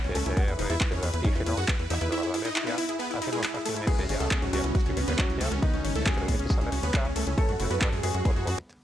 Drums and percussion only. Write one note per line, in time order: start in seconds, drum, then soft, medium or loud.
0.04 closed hi-hat soft
0.15 open hi-hat loud
0.26 closed hi-hat medium
0.37 kick loud
0.37 closed hi-hat medium
0.48 closed hi-hat soft
0.59 open hi-hat loud
0.70 closed hi-hat medium
0.81 kick loud
0.81 clap loud
0.81 closed hi-hat medium
0.92 closed hi-hat soft
1.03 open hi-hat loud
1.14 closed hi-hat medium
1.25 kick loud
1.25 closed hi-hat medium
1.35 closed hi-hat soft
1.46 open hi-hat loud
1.57 closed hi-hat medium
1.68 kick loud
1.68 clap loud
1.68 closed hi-hat medium
1.79 closed hi-hat soft
1.90 open hi-hat loud
2.01 closed hi-hat medium
2.12 closed hi-hat medium
2.23 closed hi-hat soft
2.34 open hi-hat loud
2.45 closed hi-hat medium
2.56 clap loud
2.56 closed hi-hat medium
2.67 closed hi-hat soft
2.78 open hi-hat loud
2.89 closed hi-hat medium
3.00 closed hi-hat medium
3.11 closed hi-hat soft
3.22 open hi-hat loud
3.33 closed hi-hat medium
3.44 clap loud
3.44 closed hi-hat medium
3.55 closed hi-hat soft
3.66 open hi-hat loud
3.77 closed hi-hat medium
3.87 kick loud
3.87 closed hi-hat medium
3.87 crash medium
3.98 closed hi-hat soft
4.09 open hi-hat loud
4.20 closed hi-hat medium
4.31 kick loud
4.31 clap loud
4.31 closed hi-hat medium
4.42 closed hi-hat soft
4.53 open hi-hat loud
4.64 closed hi-hat medium
4.75 kick loud
4.75 closed hi-hat medium
4.86 closed hi-hat soft
4.97 open hi-hat loud
5.08 closed hi-hat medium
5.19 kick loud
5.19 clap loud
5.19 closed hi-hat medium
5.30 closed hi-hat soft
5.41 open hi-hat loud
5.52 closed hi-hat medium
5.62 kick loud
5.62 closed hi-hat medium
5.74 closed hi-hat soft
5.85 open hi-hat loud
5.96 closed hi-hat medium
6.06 kick loud
6.06 clap loud
6.06 closed hi-hat medium
6.18 closed hi-hat soft
6.28 kick medium
6.28 open hi-hat loud
6.39 closed hi-hat medium
6.50 kick loud
6.50 closed hi-hat medium
6.61 closed hi-hat soft
6.72 open hi-hat loud
6.83 closed hi-hat medium
6.94 kick loud
6.94 clap loud
6.94 closed hi-hat medium
7.05 closed hi-hat soft
7.16 open hi-hat loud
7.27 closed hi-hat medium
7.38 kick loud
7.38 closed hi-hat medium
7.49 closed hi-hat soft
7.60 open hi-hat loud
7.71 closed hi-hat medium
7.81 kick loud
7.81 clap loud
7.81 closed hi-hat medium
7.93 closed hi-hat soft
8.03 open hi-hat loud
8.14 closed hi-hat medium
8.25 kick loud
8.25 closed hi-hat medium
8.36 closed hi-hat soft
8.47 open hi-hat loud